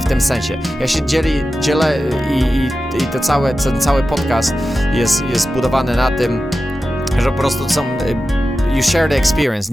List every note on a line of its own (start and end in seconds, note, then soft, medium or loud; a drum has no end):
0.00 9.42 D#3 medium
0.00 9.42 A#3 medium
0.05 0.76 D#2 medium
0.05 9.42 F#3 medium
0.05 4.72 C#4 medium
0.05 0.35 C#4 medium
0.05 2.38 F#4 medium
0.05 kick medium
0.05 closed hi-hat medium
0.35 0.64 F4 medium
0.35 closed hi-hat medium
0.64 1.23 D#4 medium
0.64 snare loud
0.64 closed hi-hat medium
0.94 1.78 C#2 medium
0.94 closed hi-hat medium
1.23 1.52 C#4 medium
1.23 kick medium
1.23 closed hi-hat soft
1.53 1.82 D#4 medium
1.53 closed hi-hat soft
1.82 2.10 D#2 medium
1.82 2.11 C#4 medium
1.82 snare loud
1.82 closed hi-hat medium
2.11 2.40 C#2 medium
2.11 2.41 D#4 medium
2.11 closed hi-hat soft
2.40 3.11 D#2 medium
2.40 2.70 C#4 medium
2.40 4.74 G#4 medium
2.40 kick loud
2.40 closed hi-hat medium
2.70 3.00 F4 medium
2.70 closed hi-hat medium
3.00 3.58 D#4 medium
3.00 snare loud
3.00 closed hi-hat medium
3.29 4.13 C#2 medium
3.29 closed hi-hat medium
3.58 3.88 C#4 medium
3.58 kick medium
3.58 closed hi-hat medium
3.88 4.17 D#4 medium
3.88 kick medium
3.88 closed hi-hat soft
4.17 4.45 D#2 medium
4.17 4.46 C#4 medium
4.17 snare loud
4.17 closed hi-hat medium
4.46 4.75 F1 medium
4.46 4.75 D#4 medium
4.46 closed hi-hat medium
4.75 5.46 F#1 medium
4.75 9.42 C#4 medium
4.75 5.05 C#4 medium
4.75 7.09 F#4 medium
4.75 kick loud
4.75 closed hi-hat medium
5.05 5.35 F4 medium
5.05 closed hi-hat soft
5.35 5.93 D#4 medium
5.35 snare medium
5.35 closed hi-hat medium
5.64 6.48 F1 medium
5.64 closed hi-hat medium
5.93 6.22 C#4 medium
5.93 kick medium
5.93 closed hi-hat soft
6.23 6.52 D#4 medium
6.23 closed hi-hat soft
6.52 6.80 F#1 loud
6.52 6.81 C#4 medium
6.52 snare loud
6.52 closed hi-hat medium
6.82 7.10 F1 medium
6.82 7.11 D#4 medium
6.82 closed hi-hat medium
7.11 7.81 F#1 loud
7.11 7.41 C#4 medium
7.11 9.42 F4 medium
7.11 kick medium
7.11 closed hi-hat medium
7.41 7.70 F4 medium
7.41 closed hi-hat soft
7.70 8.29 D#4 medium
7.70 snare loud
7.70 closed hi-hat medium
8.00 8.84 F1 medium
8.00 closed hi-hat medium
8.29 8.58 C#4 medium
8.29 kick medium
8.29 closed hi-hat medium
8.58 8.87 D#4 medium
8.58 kick medium
8.58 closed hi-hat soft
8.88 9.16 F#1 medium
8.88 9.17 C#4 medium
8.88 snare loud
8.88 closed hi-hat medium
9.17 9.42 C2 medium
9.17 9.42 D#4 medium
9.17 kick medium
9.17 closed hi-hat soft